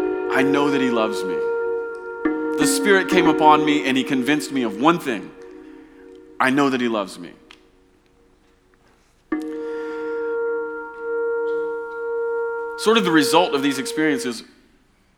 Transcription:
0, 0, Header, 1, 3, 480
1, 0, Start_track
1, 0, Tempo, 500000
1, 13752, End_track
2, 0, Start_track
2, 0, Title_t, "Glass harmonica"
2, 0, Program_c, 0, 92
2, 0, Note_on_c, 0, 70, 48
2, 3324, Note_off_c, 0, 70, 0
2, 8940, Note_on_c, 0, 70, 48
2, 13217, Note_off_c, 0, 70, 0
2, 13752, End_track
3, 0, Start_track
3, 0, Title_t, "Kalimba"
3, 0, Program_c, 1, 108
3, 0, Note_on_c, 1, 66, 78
3, 2122, Note_off_c, 1, 66, 0
3, 2161, Note_on_c, 1, 63, 70
3, 2510, Note_on_c, 1, 61, 63
3, 2527, Note_off_c, 1, 63, 0
3, 2993, Note_on_c, 1, 63, 66
3, 3000, Note_off_c, 1, 61, 0
3, 3046, Note_on_c, 1, 66, 57
3, 3053, Note_off_c, 1, 63, 0
3, 3117, Note_off_c, 1, 66, 0
3, 3122, Note_on_c, 1, 63, 67
3, 4917, Note_off_c, 1, 63, 0
3, 8947, Note_on_c, 1, 63, 58
3, 13224, Note_off_c, 1, 63, 0
3, 13752, End_track
0, 0, End_of_file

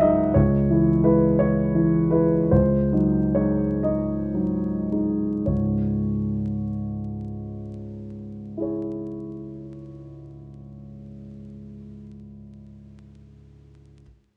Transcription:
0, 0, Header, 1, 2, 480
1, 0, Start_track
1, 0, Key_signature, 4, "minor"
1, 0, Tempo, 686499
1, 254, Time_signature, 6, 3, 24, 8
1, 1221, Tempo, 771208
1, 1701, Tempo, 864553
1, 2181, Tempo, 967742
1, 2661, Tempo, 1111111
1, 3141, Tempo, 1038062
1, 5541, Tempo, 1071429
1, 7203, End_track
2, 0, Start_track
2, 0, Title_t, "Grand piano"
2, 0, Program_c, 0, 0
2, 0, Control_c, 0, 64, 127
2, 0, Note_on_c, 0, 37, 40
2, 0, Note_on_c, 0, 54, 33
2, 0, Note_on_c, 0, 56, 32
2, 0, Note_on_c, 0, 63, 32
2, 0, Note_on_c, 0, 72, 63
2, 0, Note_on_c, 0, 75, 62
2, 0, Note_on_c, 0, 76, 66
2, 0, Note_on_c, 0, 78, 73
2, 5, Note_off_c, 0, 75, 0
2, 5, Note_on_c, 0, 75, 67
2, 16, Note_off_c, 0, 56, 0
2, 16, Note_off_c, 0, 63, 0
2, 16, Note_on_c, 0, 56, 30
2, 16, Note_on_c, 0, 63, 35
2, 224, Note_off_c, 0, 37, 0
2, 228, Note_off_c, 0, 56, 0
2, 228, Note_off_c, 0, 63, 0
2, 239, Note_on_c, 0, 73, 61
2, 246, Note_off_c, 0, 75, 0
2, 247, Note_on_c, 0, 37, 43
2, 267, Control_c, 0, 64, 0
2, 268, Note_off_c, 0, 54, 0
2, 271, Note_off_c, 0, 76, 0
2, 271, Note_off_c, 0, 78, 0
2, 275, Note_off_c, 0, 72, 0
2, 369, Control_c, 0, 64, 127
2, 492, Note_on_c, 0, 52, 29
2, 495, Note_on_c, 0, 64, 33
2, 709, Note_off_c, 0, 52, 0
2, 710, Note_off_c, 0, 64, 0
2, 726, Note_off_c, 0, 73, 0
2, 726, Note_on_c, 0, 71, 58
2, 730, Note_on_c, 0, 56, 31
2, 733, Note_on_c, 0, 64, 33
2, 948, Note_off_c, 0, 56, 0
2, 950, Note_off_c, 0, 64, 0
2, 971, Note_off_c, 0, 71, 0
2, 971, Note_on_c, 0, 73, 62
2, 976, Note_on_c, 0, 64, 33
2, 977, Note_on_c, 0, 56, 33
2, 1198, Note_off_c, 0, 56, 0
2, 1198, Note_off_c, 0, 64, 0
2, 1222, Note_on_c, 0, 52, 30
2, 1223, Note_on_c, 0, 64, 32
2, 1431, Note_off_c, 0, 52, 0
2, 1431, Note_off_c, 0, 64, 0
2, 1444, Note_on_c, 0, 71, 53
2, 1448, Note_on_c, 0, 56, 29
2, 1452, Note_off_c, 0, 73, 0
2, 1454, Note_on_c, 0, 64, 32
2, 1672, Note_off_c, 0, 37, 0
2, 1673, Note_off_c, 0, 56, 0
2, 1676, Note_off_c, 0, 64, 0
2, 1696, Note_off_c, 0, 71, 0
2, 1698, Note_on_c, 0, 72, 57
2, 1701, Note_on_c, 0, 37, 40
2, 1712, Control_c, 0, 64, 0
2, 1817, Control_c, 0, 64, 127
2, 1927, Note_on_c, 0, 54, 27
2, 1929, Note_on_c, 0, 63, 31
2, 2155, Note_off_c, 0, 54, 0
2, 2156, Note_off_c, 0, 63, 0
2, 2161, Note_on_c, 0, 73, 51
2, 2163, Note_on_c, 0, 56, 28
2, 2172, Note_on_c, 0, 63, 29
2, 2180, Note_off_c, 0, 72, 0
2, 2384, Note_off_c, 0, 56, 0
2, 2388, Note_off_c, 0, 63, 0
2, 2403, Note_off_c, 0, 73, 0
2, 2404, Note_on_c, 0, 75, 51
2, 2409, Note_on_c, 0, 56, 25
2, 2411, Note_on_c, 0, 63, 29
2, 2640, Note_off_c, 0, 56, 0
2, 2641, Note_off_c, 0, 63, 0
2, 2657, Note_off_c, 0, 75, 0
2, 2657, Note_on_c, 0, 54, 25
2, 2661, Note_on_c, 0, 63, 26
2, 2884, Note_off_c, 0, 54, 0
2, 2886, Note_off_c, 0, 63, 0
2, 2907, Note_on_c, 0, 56, 24
2, 2908, Note_on_c, 0, 63, 26
2, 3124, Note_off_c, 0, 37, 0
2, 3126, Note_off_c, 0, 56, 0
2, 3127, Note_off_c, 0, 63, 0
2, 3141, Note_on_c, 0, 73, 34
2, 3144, Note_on_c, 0, 37, 27
2, 3144, Note_on_c, 0, 44, 29
2, 3155, Control_c, 0, 64, 0
2, 3275, Control_c, 0, 64, 127
2, 4581, Note_on_c, 0, 64, 21
2, 4592, Note_on_c, 0, 68, 23
2, 4595, Note_off_c, 0, 73, 0
2, 4602, Note_on_c, 0, 73, 22
2, 4833, Note_off_c, 0, 37, 0
2, 4833, Note_off_c, 0, 44, 0
2, 6247, Note_off_c, 0, 64, 0
2, 6258, Note_off_c, 0, 68, 0
2, 6268, Note_off_c, 0, 73, 0
2, 7051, Control_c, 0, 64, 0
2, 7203, End_track
0, 0, End_of_file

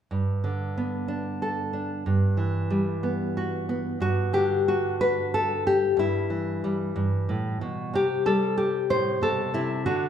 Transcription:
0, 0, Header, 1, 2, 480
1, 0, Start_track
1, 0, Key_signature, 1, "major"
1, 0, Tempo, 649351
1, 85, Time_signature, 6, 3, 24, 8
1, 7461, End_track
2, 0, Start_track
2, 0, Title_t, "Nylon-string guitar"
2, 0, Program_c, 0, 24
2, 81, Note_on_c, 0, 43, 55
2, 324, Note_on_c, 0, 50, 55
2, 573, Note_on_c, 0, 59, 51
2, 800, Note_on_c, 0, 62, 51
2, 1050, Note_on_c, 0, 69, 44
2, 1272, Note_off_c, 0, 62, 0
2, 1280, Note_on_c, 0, 62, 50
2, 1491, Note_off_c, 0, 62, 0
2, 1495, Note_off_c, 0, 69, 0
2, 1519, Note_off_c, 0, 43, 0
2, 1519, Note_off_c, 0, 50, 0
2, 1522, Note_on_c, 0, 43, 60
2, 1753, Note_on_c, 0, 52, 53
2, 1996, Note_off_c, 0, 59, 0
2, 1999, Note_on_c, 0, 55, 54
2, 2241, Note_on_c, 0, 59, 50
2, 2491, Note_on_c, 0, 66, 50
2, 2719, Note_off_c, 0, 59, 0
2, 2728, Note_on_c, 0, 59, 56
2, 2934, Note_off_c, 0, 52, 0
2, 2938, Note_off_c, 0, 43, 0
2, 2941, Note_off_c, 0, 66, 0
2, 2960, Note_on_c, 0, 43, 60
2, 2965, Note_off_c, 0, 59, 0
2, 2968, Note_on_c, 0, 66, 79
2, 3201, Note_on_c, 0, 50, 55
2, 3206, Note_on_c, 0, 67, 84
2, 3451, Note_off_c, 0, 66, 0
2, 3461, Note_on_c, 0, 66, 79
2, 3691, Note_off_c, 0, 67, 0
2, 3702, Note_on_c, 0, 71, 93
2, 3941, Note_off_c, 0, 71, 0
2, 3948, Note_on_c, 0, 69, 84
2, 4184, Note_off_c, 0, 66, 0
2, 4184, Note_off_c, 0, 69, 0
2, 4190, Note_on_c, 0, 67, 84
2, 4387, Note_off_c, 0, 43, 0
2, 4411, Note_on_c, 0, 43, 63
2, 4417, Note_off_c, 0, 50, 0
2, 4419, Note_off_c, 0, 55, 0
2, 4425, Note_off_c, 0, 67, 0
2, 4431, Note_on_c, 0, 64, 78
2, 4657, Note_on_c, 0, 52, 59
2, 4908, Note_on_c, 0, 55, 43
2, 5133, Note_off_c, 0, 43, 0
2, 5142, Note_on_c, 0, 43, 57
2, 5384, Note_off_c, 0, 43, 0
2, 5388, Note_on_c, 0, 45, 57
2, 5624, Note_off_c, 0, 45, 0
2, 5627, Note_on_c, 0, 47, 60
2, 5833, Note_off_c, 0, 52, 0
2, 5864, Note_off_c, 0, 47, 0
2, 5866, Note_on_c, 0, 48, 62
2, 5868, Note_off_c, 0, 64, 0
2, 5880, Note_on_c, 0, 67, 89
2, 6095, Note_off_c, 0, 55, 0
2, 6103, Note_off_c, 0, 67, 0
2, 6103, Note_on_c, 0, 55, 66
2, 6106, Note_on_c, 0, 69, 93
2, 6336, Note_off_c, 0, 69, 0
2, 6339, Note_on_c, 0, 67, 80
2, 6578, Note_on_c, 0, 45, 54
2, 6581, Note_on_c, 0, 72, 92
2, 6808, Note_off_c, 0, 45, 0
2, 6811, Note_on_c, 0, 47, 56
2, 6813, Note_off_c, 0, 67, 0
2, 6820, Note_on_c, 0, 69, 91
2, 7040, Note_off_c, 0, 48, 0
2, 7046, Note_off_c, 0, 47, 0
2, 7049, Note_on_c, 0, 48, 56
2, 7052, Note_off_c, 0, 72, 0
2, 7055, Note_on_c, 0, 64, 81
2, 7284, Note_off_c, 0, 69, 0
2, 7287, Note_on_c, 0, 50, 63
2, 7287, Note_on_c, 0, 66, 81
2, 7288, Note_off_c, 0, 48, 0
2, 7290, Note_off_c, 0, 55, 0
2, 7291, Note_off_c, 0, 64, 0
2, 7293, Note_on_c, 0, 62, 45
2, 7461, Note_off_c, 0, 50, 0
2, 7461, Note_off_c, 0, 62, 0
2, 7461, Note_off_c, 0, 66, 0
2, 7461, End_track
0, 0, End_of_file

